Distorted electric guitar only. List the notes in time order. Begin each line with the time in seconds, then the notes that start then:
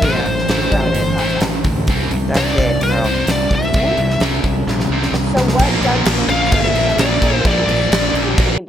0.03 A2 E3 A3
0.26 A2 E3
0.50 A2 E3 A3
0.73 A2 E3
0.95 A2 E3
1.18 A2 E3 A3
1.43 A2 E3
1.66 A2 E3
1.89 C3 G3 C4
2.12 C3 G3
2.36 C3 G3 C4
2.59 C3 G3
2.83 C3 G3
3.05 C3 G3 C4
3.29 C3 G3
3.53 C3 G3
3.76 C3 G3 C4
3.99 C3 G3
4.21 C3 G3 C4
4.45 C3 G3
4.69 C3 G3
4.92 C3 G3 C4
5.15 C3 G3
5.39 C3 G3
5.61 A#2 F3 A#3
5.84 A#2 F3 A#3
6.08 A#2 F3 A#3
6.31 A#2 F3 A#3
6.53 A#2 F3 A#3
6.75 A#2 F3 A#3
6.98 A#2 F3 A#3
7.21 A#2 F3 A#3
7.45 A#2 F3 A#3
7.69 A#2 F3 A#3
7.91 A#2 F3 A#3
8.14 A#2 F3 A#3
8.38 A#2 F3 A#3